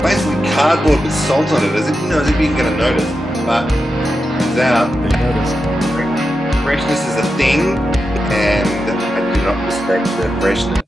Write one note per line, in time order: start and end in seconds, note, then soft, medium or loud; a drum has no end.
0.00 0.52 G#2 medium
0.00 2.29 G#2 medium
0.00 0.87 D#3 medium
0.00 0.52 F#3 medium
0.00 2.26 F#3 medium
0.00 0.52 C4 medium
0.00 0.53 C4 medium
0.00 5.07 C4 medium
0.00 0.51 D#4 medium
0.00 1.23 D#4 medium
0.00 7.89 D#4 medium
0.00 2.26 G#4 medium
0.00 5.07 C5 medium
0.00 floor tom medium
0.17 1.93 F#3 medium
0.17 snare loud
0.17 tambourine medium
0.51 0.70 A#3 medium
0.51 0.88 C4 soft
0.51 0.87 D#4 medium
0.51 tambourine medium
0.56 0.87 F#3 soft
0.70 1.58 C4 soft
0.86 1.22 G#2 medium
0.86 2.99 D#3 medium
0.86 1.23 D#3 medium
0.86 1.23 F#3 medium
0.86 1.23 C4 medium
0.86 1.20 D#4 medium
0.86 kick medium
0.86 floor tom medium
0.86 tambourine medium
1.22 2.31 C4 medium
1.22 2.29 D#4 medium
1.22 tambourine medium
1.26 2.29 F#3 medium
1.58 2.64 C4 medium
1.58 snare loud
1.58 tambourine medium
1.94 2.36 F#3 medium
1.94 tambourine medium
2.10 floor tom medium
2.26 3.66 F2 medium
2.26 5.11 F2 medium
2.26 3.68 C3 medium
2.26 3.70 D#3 medium
2.26 5.08 F3 medium
2.26 4.04 D#4 medium
2.26 10.72 A#4 medium
2.26 kick loud
2.26 floor tom loud
2.31 3.72 A#3 medium
2.31 3.73 D#4 medium
2.63 3.34 A#3 medium
2.63 tambourine medium
2.81 floor tom medium
2.99 4.76 D#3 medium
2.99 snare loud
2.99 tambourine loud
3.35 4.40 A#3 medium
3.35 tambourine medium
3.67 5.10 F2 medium
3.67 5.09 C3 medium
3.67 5.11 C3 medium
3.67 5.10 D#3 loud
3.67 kick medium
3.67 floor tom medium
3.67 tambourine medium
3.72 5.11 A#3 medium
3.72 5.12 D#4 loud
4.05 4.23 C#4 medium
4.05 tambourine medium
4.23 5.11 D#4 soft
4.40 5.46 A#3 medium
4.40 snare medium
4.40 tambourine medium
4.76 5.11 D#3 medium
4.76 tambourine medium
4.93 floor tom medium
5.10 6.16 D#3 medium
5.10 7.93 D#3 medium
5.10 10.72 F#3 medium
5.10 6.19 A#3 medium
5.10 10.72 C#4 medium
5.10 6.17 C#4 loud
5.10 6.88 F#4 medium
5.10 6.15 F#4 loud
5.10 7.91 C#5 medium
5.10 kick loud
5.10 floor tom loud
5.46 6.18 C#4 medium
5.46 tambourine medium
5.64 floor tom medium
5.81 6.53 A#3 medium
5.81 snare loud
5.81 tambourine loud
6.15 6.53 C#4 soft
6.15 7.24 C#4 medium
6.15 6.52 F#4 medium
6.15 tambourine medium
6.19 6.52 A#3 soft
6.50 7.92 D#3 medium
6.50 7.94 A#3 medium
6.50 7.59 A#3 medium
6.50 kick medium
6.50 floor tom medium
6.50 tambourine medium
6.54 7.94 C#4 medium
6.54 7.95 F#4 loud
6.88 7.95 F#4 medium
6.88 tambourine medium
7.23 8.29 C#4 medium
7.23 snare loud
7.23 tambourine medium
7.41 floor tom medium
7.59 8.65 A#3 medium
7.59 tambourine medium
7.77 floor tom medium
7.93 9.01 F#3 loud
7.93 10.80 F#3 medium
7.93 9.00 A#3 medium
7.93 9.00 C#4 loud
7.93 10.73 F4 medium
7.93 9.70 F4 medium
7.93 8.97 F4 loud
7.93 10.73 C#5 medium
7.93 kick loud
7.93 floor tom loud
8.30 8.99 C#4 medium
8.30 tambourine medium
8.47 floor tom medium
8.65 9.35 A#3 medium
8.65 snare loud
8.65 tambourine medium
8.98 10.05 C#4 medium
8.98 9.36 C#4 soft
8.98 9.34 F4 medium
8.98 tambourine medium
9.03 9.34 A#3 soft
9.33 10.75 F#3 medium
9.33 10.76 A#3 loud
9.33 10.40 A#3 medium
9.33 kick medium
9.33 floor tom medium
9.33 tambourine medium
9.38 10.77 C#4 medium
9.38 10.78 F4 loud
9.70 10.76 F4 medium
9.70 tambourine medium
10.05 10.80 C#4 medium
10.05 snare loud
10.05 tambourine medium
10.22 floor tom medium
10.41 10.80 A#3 medium
10.41 tambourine medium
10.58 floor tom medium
10.75 10.80 G#2 loud
10.75 10.80 G#2 medium
10.75 10.80 D#3 medium
10.75 10.80 F#3 loud
10.75 10.80 F#3 medium
10.75 10.80 C4 medium
10.75 10.80 D#4 medium
10.75 10.80 G#4 medium
10.75 10.80 C5 medium
10.75 kick loud
10.75 floor tom loud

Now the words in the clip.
basically cardboard with salt on it, as if you know, as if you're going to notice. But turns out they noticed. Freshness is a thing, and I do not respect the freshness.